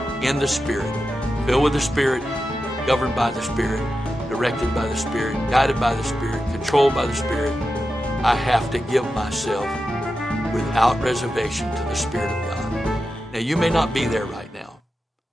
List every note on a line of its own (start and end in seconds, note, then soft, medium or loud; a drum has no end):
0.00 0.18 C#4 medium
0.00 0.32 E4 medium
0.00 0.18 C#5 medium
0.00 0.32 E5 loud
0.00 0.19 C#6 medium
0.07 0.74 D2 loud
0.07 cowbell medium
0.07 high conga soft
0.07 low timbale medium
0.07 low agogo medium
0.07 short guiro medium
0.07 maracas medium
0.22 0.35 F3 medium
0.22 0.35 F4 medium
0.22 0.35 F5 medium
0.22 low bongo medium
0.22 high conga medium
0.22 short guiro medium
0.22 maracas soft
0.27 low timbale medium
0.35 0.52 C4 medium
0.35 0.38 D5 medium
0.35 cowbell loud
0.35 high conga soft
0.35 low agogo loud
0.35 long guiro medium
0.35 maracas medium
0.39 0.52 C5 medium
0.51 0.74 D3 loud
0.51 0.75 D4 loud
0.51 0.79 D4 medium
0.51 0.75 D5 medium
0.51 0.79 D5 medium
0.51 cowbell medium
0.51 high conga soft
0.51 low agogo medium
0.65 cowbell medium
0.65 high conga medium
0.65 short guiro medium
0.65 maracas medium
0.79 1.19 A1 loud
0.79 1.03 A3 medium
0.79 1.09 C4 medium
0.79 1.03 A4 medium
0.79 1.10 C5 loud
0.79 1.03 A5 medium
0.79 high conga soft
0.79 low conga medium
0.79 low agogo loud
0.79 short guiro medium
0.79 maracas soft
0.93 cowbell loud
0.93 high conga soft
0.93 low conga medium
0.93 low agogo medium
0.93 long guiro medium
0.93 maracas medium
1.07 1.38 A#3 medium
1.07 1.32 D4 medium
1.07 1.38 A#4 loud
1.07 1.32 D5 medium
1.07 1.32 D6 medium
1.07 high conga soft
1.07 maracas medium
1.22 1.88 A1 medium
1.22 cowbell medium
1.22 high conga medium
1.22 low timbale medium
1.22 low agogo loud
1.22 short guiro medium
1.22 maracas medium
1.36 1.48 G3 medium
1.36 1.66 A3 medium
1.36 1.49 G4 medium
1.36 1.66 A4 medium
1.36 1.49 G5 medium
1.36 cowbell medium
1.36 high conga medium
1.36 short guiro medium
1.36 maracas soft
1.49 1.75 C#3 loud
1.49 1.75 C#4 loud
1.49 1.75 C#5 medium
1.49 cowbell loud
1.49 high conga soft
1.49 low agogo loud
1.49 long guiro medium
1.49 maracas medium
1.64 high conga soft
1.64 low agogo loud
1.64 maracas medium
1.78 2.02 E3 medium
1.78 2.03 E4 medium
1.78 2.03 E5 medium
1.78 cowbell medium
1.78 high conga loud
1.78 low agogo medium
1.78 short guiro medium
1.78 maracas medium
1.92 2.32 E2 medium
1.92 cowbell medium
1.92 short guiro medium
1.92 maracas soft
2.06 2.19 G3 medium
2.06 2.19 G4 medium
2.06 2.19 G5 medium
2.06 cowbell loud
2.06 high conga soft
2.06 low agogo loud
2.06 long guiro medium
2.06 maracas medium
2.21 2.45 C#3 medium
2.21 2.45 C#4 medium
2.21 2.62 E4 loud
2.21 2.45 C#5 medium
2.21 high conga soft
2.21 low agogo loud
2.21 maracas medium
2.25 2.63 E5 loud
2.34 3.01 D2 medium
2.34 cowbell medium
2.34 high conga soft
2.34 low agogo medium
2.34 short guiro medium
2.34 maracas medium
2.49 2.73 A3 medium
2.49 2.73 A4 medium
2.49 2.73 A5 medium
2.49 high conga medium
2.49 short guiro medium
2.49 maracas soft
2.63 2.79 C4 medium
2.63 2.79 C5 loud
2.63 cowbell loud
2.63 high conga soft
2.63 low agogo loud
2.63 long guiro medium
2.63 maracas medium
2.77 3.01 D3 medium
2.77 3.02 D4 medium
2.77 3.06 D4 medium
2.77 3.02 D5 loud
2.77 cowbell medium
2.77 high conga soft
2.77 low agogo loud
2.81 3.06 D5 loud
2.91 cowbell medium
2.91 high conga medium
2.91 short guiro medium
2.91 maracas medium
3.05 3.46 D2 loud
3.05 3.30 A3 medium
3.05 3.30 A4 medium
3.05 3.36 C5 medium
3.05 3.30 A5 medium
3.05 high conga soft
3.05 low conga medium
3.05 low agogo loud
3.05 short guiro medium
3.05 maracas soft
3.09 3.37 C4 medium
3.20 cowbell loud
3.20 high conga soft
3.20 low conga medium
3.20 low agogo medium
3.20 long guiro medium
3.20 maracas medium
3.34 3.65 A#3 medium
3.34 3.58 D4 medium
3.34 3.64 A#4 medium
3.34 3.59 D5 medium
3.34 3.59 D6 medium
3.34 high conga soft
3.34 maracas medium
3.48 4.15 A1 loud
3.48 cowbell medium
3.48 high conga medium
3.48 low agogo loud
3.48 short guiro medium
3.48 maracas medium
3.62 3.75 G3 medium
3.62 3.91 A3 medium
3.62 3.76 G4 medium
3.62 3.91 A4 medium
3.62 3.75 G5 medium
3.62 cowbell medium
3.62 high conga medium
3.62 short guiro medium
3.62 maracas soft
3.76 4.01 C#3 medium
3.76 4.01 C#4 medium
3.76 4.01 C#5 medium
3.76 cowbell loud
3.76 high conga soft
3.76 low agogo loud
3.76 long guiro medium
3.76 maracas medium
3.91 high conga soft
3.91 low agogo loud
4.06 4.29 E3 medium
4.06 4.30 E4 medium
4.06 4.30 E5 medium
4.06 cowbell medium
4.06 high bongo medium
4.06 high conga medium
4.06 low agogo medium
4.06 short guiro medium
4.06 maracas medium
4.20 4.60 E2 medium
4.20 cowbell medium
4.20 high timbale medium
4.20 short guiro medium
4.20 maracas soft
4.34 4.46 G3 medium
4.34 4.47 G4 medium
4.34 4.47 G5 medium
4.34 cowbell loud
4.34 high bongo loud
4.34 high conga soft
4.34 high timbale medium
4.34 low agogo medium
4.34 long guiro medium
4.34 maracas medium
4.49 4.72 C#3 medium
4.49 4.72 C#4 medium
4.49 4.90 E4 medium
4.49 4.72 C#5 medium
4.49 4.90 E5 loud
4.49 low bongo medium
4.49 high conga soft
4.49 low timbale loud
4.49 low agogo medium
4.62 5.28 D2 loud
4.62 cowbell medium
4.62 low bongo loud
4.62 low timbale medium
4.62 low agogo medium
4.62 short guiro medium
4.62 maracas medium
4.76 5.00 A3 medium
4.76 5.00 A4 medium
4.76 5.00 A5 medium
4.76 low bongo loud
4.76 high conga medium
4.76 low timbale medium
4.76 short guiro medium
4.76 maracas soft
4.91 5.06 C4 medium
4.91 5.06 C5 loud
4.91 cowbell loud
4.91 high conga soft
4.91 low agogo loud
4.91 long guiro medium
4.91 maracas medium
5.05 5.29 D3 medium
5.05 5.29 D4 medium
5.05 5.35 D4 medium
5.05 5.29 D5 loud
5.05 5.35 D5 loud
5.05 cowbell medium
5.05 high conga soft
5.05 low agogo loud
5.05 maracas medium
5.19 cowbell medium
5.19 high conga medium
5.19 short guiro medium
5.19 maracas medium
5.33 5.73 A1 loud
5.33 5.57 A3 medium
5.33 5.63 C4 medium
5.33 5.57 A4 medium
5.33 5.63 C5 loud
5.33 5.57 A5 medium
5.33 high conga soft
5.33 low conga medium
5.33 low agogo loud
5.33 short guiro medium
5.33 maracas soft
5.48 cowbell loud
5.48 high conga soft
5.48 low conga medium
5.48 low agogo medium
5.48 long guiro medium
5.48 maracas medium
5.62 5.91 A#3 medium
5.62 5.86 D4 medium
5.62 5.91 A#4 medium
5.62 5.86 D5 medium
5.62 5.86 D6 medium
5.62 high conga soft
5.62 maracas medium
5.76 6.42 A1 medium
5.76 cowbell medium
5.76 high conga medium
5.76 low agogo loud
5.76 short guiro medium
5.76 maracas medium
5.90 6.02 G3 medium
5.90 6.19 A3 medium
5.90 6.02 G4 medium
5.90 6.19 A4 medium
5.90 6.03 G5 medium
5.90 cowbell medium
5.90 high conga medium
5.90 short guiro medium
5.90 maracas soft
6.04 6.28 C#3 medium
6.04 6.28 C#4 loud
6.04 6.28 C#5 medium
6.04 cowbell loud
6.04 low agogo loud
6.04 long guiro medium
6.04 maracas medium
6.18 high conga soft
6.18 low agogo loud
6.32 6.56 E3 medium
6.32 6.57 E4 medium
6.32 6.57 E5 medium
6.32 cowbell medium
6.32 high conga medium
6.32 low agogo medium
6.32 short guiro medium
6.32 maracas medium
6.46 6.87 E2 loud
6.46 cowbell medium
6.46 short guiro medium
6.46 maracas soft
6.60 6.73 G3 medium
6.60 6.73 G4 medium
6.60 6.73 G5 medium
6.60 cowbell loud
6.60 high conga soft
6.60 low agogo loud
6.60 long guiro medium
6.60 maracas medium
6.75 6.98 C#3 medium
6.75 6.99 C#4 medium
6.75 7.16 E4 medium
6.75 6.99 C#5 medium
6.75 7.16 E5 loud
6.75 high conga soft
6.75 low agogo loud
6.75 maracas medium
6.89 7.56 D2 loud
6.89 cowbell medium
6.89 low timbale medium
6.89 low agogo loud
6.89 short guiro medium
6.89 maracas medium
7.03 7.27 A3 medium
7.03 7.27 A4 medium
7.03 7.28 A5 medium
7.03 high conga medium
7.03 short guiro medium
7.03 maracas soft
7.17 7.33 C4 medium
7.17 7.34 C5 loud
7.17 cowbell loud
7.17 high conga soft
7.17 low agogo loud
7.17 long guiro medium
7.17 maracas medium
7.32 7.56 D3 loud
7.32 7.56 D4 loud
7.32 7.61 D4 medium
7.32 7.56 D5 medium
7.32 7.62 D5 medium
7.32 cowbell medium
7.32 high conga soft
7.32 low agogo medium
7.32 maracas medium
7.46 cowbell medium
7.46 high conga medium
7.46 short guiro medium
7.46 maracas medium
7.60 8.00 D2 loud
7.60 7.84 A3 medium
7.60 7.90 C4 medium
7.60 7.84 A4 medium
7.60 7.90 C5 loud
7.60 7.84 A5 medium
7.60 high conga soft
7.60 low conga medium
7.60 low agogo loud
7.60 short guiro medium
7.60 maracas soft
7.75 cowbell medium
7.75 high conga soft
7.75 low conga medium
7.75 low agogo medium
7.75 long guiro medium
7.75 maracas medium
7.89 8.16 C4 medium
7.89 8.13 D4 medium
7.89 8.17 C5 medium
7.89 8.13 D5 medium
7.89 8.13 D6 medium
7.89 high conga soft
8.03 8.69 A1 loud
8.03 cowbell medium
8.03 high conga medium
8.03 low agogo loud
8.03 short guiro medium
8.03 maracas medium
8.18 8.30 G3 medium
8.18 8.45 C#4 medium
8.18 8.30 G4 medium
8.18 8.45 C#5 medium
8.18 8.30 G5 medium
8.18 cowbell medium
8.18 high conga medium
8.18 short guiro medium
8.18 maracas soft
8.32 8.55 C#3 medium
8.32 8.56 C#4 medium
8.32 8.56 C#5 medium
8.32 cowbell loud
8.32 high conga soft
8.32 low agogo medium
8.32 long guiro medium
8.32 maracas medium
8.46 high conga soft
8.46 low agogo loud
8.46 maracas medium
8.60 8.84 E3 medium
8.60 8.84 E4 medium
8.60 8.84 E5 medium
8.60 cowbell medium
8.60 high conga medium
8.60 high timbale loud
8.60 low agogo medium
8.60 short guiro medium
8.60 maracas medium
8.74 9.14 E2 loud
8.74 cowbell medium
8.74 short guiro medium
8.74 maracas soft
8.88 9.01 G3 medium
8.88 9.01 G4 medium
8.88 9.01 G5 medium
8.88 cowbell loud
8.88 high conga soft
8.88 low agogo loud
8.88 long guiro medium
8.88 maracas medium
9.03 9.26 C#3 medium
9.03 9.27 C#4 medium
9.03 9.27 C#5 medium
9.03 high conga soft
9.03 low timbale loud
9.03 low agogo loud
9.03 maracas medium
9.16 9.82 D2 loud
9.16 cowbell medium
9.16 high conga soft
9.16 low agogo medium
9.16 short guiro medium
9.16 maracas medium
9.31 9.43 A3 medium
9.31 9.44 A4 medium
9.31 9.44 A5 medium
9.31 high conga medium
9.31 low timbale medium
9.31 short guiro medium
9.31 maracas soft
9.44 9.53 A4 loud
9.44 cowbell loud
9.44 high conga soft
9.44 low agogo loud
9.44 long guiro medium
9.44 maracas medium
9.59 9.83 D4 medium
9.59 10.00 G4 loud
9.59 9.83 D5 medium
9.59 9.83 D6 medium
9.59 cowbell medium
9.59 high conga soft
9.59 low agogo medium
9.59 maracas medium
9.73 cowbell medium
9.73 high conga medium
9.73 short guiro medium
9.73 maracas medium
9.87 10.27 A1 medium
9.87 10.11 F3 medium
9.87 10.11 F4 medium
9.87 10.11 F5 medium
9.87 high conga soft
9.87 low conga medium
9.87 low agogo loud
9.87 short guiro medium
9.87 maracas soft
10.01 10.10 F4 loud
10.01 cowbell loud
10.01 high conga soft
10.01 low agogo medium
10.01 long guiro medium
10.01 maracas medium
10.16 10.39 D4 medium
10.16 10.49 D4 loud
10.16 10.39 D5 medium
10.16 10.40 D6 medium
10.16 high conga soft
10.16 maracas medium
10.30 10.96 A1 loud
10.30 cowbell medium
10.30 high conga medium
10.30 low timbale medium
10.30 low agogo loud
10.30 short guiro medium
10.30 maracas medium
10.44 10.56 E3 medium
10.44 10.56 E4 medium
10.44 11.02 E4 medium
10.44 10.56 E5 medium
10.44 cowbell medium
10.44 high conga medium
10.44 short guiro medium
10.44 maracas soft
10.58 10.82 C#3 medium
10.58 10.82 C#4 loud
10.58 10.82 C#5 medium
10.58 cowbell loud
10.58 low agogo medium
10.58 maracas medium
10.73 high conga soft
10.73 low agogo loud
10.73 maracas medium
10.87 10.98 E3 medium
10.87 10.99 E4 medium
10.87 10.99 E5 medium
10.87 cowbell medium
10.87 high conga medium
10.87 low agogo medium
10.87 short guiro medium
10.87 maracas medium
11.00 11.41 E2 loud
11.00 11.12 C#4 medium
11.00 11.13 C#5 medium
11.00 11.12 C#6 medium
11.00 cowbell medium
11.00 short guiro medium
11.00 maracas soft
11.15 11.27 G3 medium
11.15 11.27 G4 medium
11.15 11.27 G5 medium
11.15 cowbell loud
11.15 high conga soft
11.15 low agogo loud
11.15 long guiro medium
11.15 maracas medium
11.29 11.53 C#4 medium
11.29 11.53 C#5 medium
11.29 11.53 C#6 medium
11.29 high conga soft
11.29 low agogo loud
11.43 12.09 D2 loud
11.43 cowbell medium
11.43 high conga soft
11.43 low agogo medium
11.43 short guiro medium
11.43 maracas medium
11.57 11.81 F3 medium
11.57 11.82 F4 medium
11.57 11.82 F5 medium
11.57 high conga medium
11.57 short guiro medium
11.57 maracas soft
11.71 11.86 A4 medium
11.71 cowbell loud
11.71 high conga soft
11.71 low agogo loud
11.71 long guiro medium
11.71 maracas medium
11.86 12.09 D4 medium
11.86 12.00 G4 medium
11.86 12.09 D5 medium
11.86 12.09 D6 medium
11.86 cowbell medium
11.86 high conga soft
11.86 low agogo medium
12.00 12.08 A4 medium
12.00 cowbell medium
12.00 high conga loud
12.00 short guiro medium
12.00 maracas medium
12.14 12.54 F2 loud
12.14 12.37 F3 medium
12.14 12.37 F4 medium
12.14 12.67 C5 loud
12.14 12.38 F5 medium
12.14 high conga soft
12.14 low conga medium
12.14 low agogo loud
12.14 short guiro medium
12.14 maracas soft
12.28 cowbell loud
12.28 high conga soft
12.28 low conga medium
12.28 low agogo medium
12.28 maracas medium
12.42 12.66 D4 medium
12.42 12.66 D5 medium
12.42 12.66 D6 medium
12.42 high conga soft
12.42 maracas medium
12.56 12.83 A1 loud
12.56 cowbell medium
12.56 high conga medium
12.56 low timbale medium
12.56 low agogo loud
12.56 short guiro medium
12.56 maracas medium
12.71 12.83 E3 medium
12.71 12.83 E4 medium
12.71 12.85 C#5 loud
12.71 12.83 E5 medium
12.71 cowbell medium
12.71 high conga medium
12.71 short guiro medium
12.71 maracas soft
12.84 12.96 A1 loud
12.84 12.94 E4 loud
12.84 12.95 G4 loud
12.84 12.95 A4 loud
12.84 cowbell loud
12.84 high conga medium
12.84 high timbale loud
12.84 long guiro loud
12.84 maracas loud
13.55 13.66 A1 loud
13.55 13.66 E4 medium
13.55 13.66 G4 medium
13.55 13.66 A4 medium
13.55 13.66 A4 loud
13.55 cowbell loud
13.55 high conga loud
13.55 high timbale loud
13.55 long guiro loud
13.55 maracas loud
13.70 13.81 A1 loud
13.70 13.80 E4 loud
13.70 13.79 G4 loud
13.70 13.79 A4 loud
13.70 13.80 A4 medium
13.70 cowbell loud
13.70 high conga medium
13.70 high timbale loud
13.70 long guiro loud
13.70 maracas loud
13.98 14.12 D2 loud
13.98 14.12 D3 loud
13.98 14.12 A3 medium
13.98 14.12 C4 medium
13.98 14.12 D4 medium
13.98 14.12 F4 medium
13.98 14.12 A4 loud
13.98 low bongo loud
13.98 low conga medium
13.98 low timbale loud
13.98 long guiro loud
13.98 maracas loud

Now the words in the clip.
in the Spirit, filled with the Spirit, governed by the Spirit, directed by the Spirit, guided by the Spirit, controlled by the Spirit. I have to give myself without reservation to the Spirit of God. Now, you may not be there right now,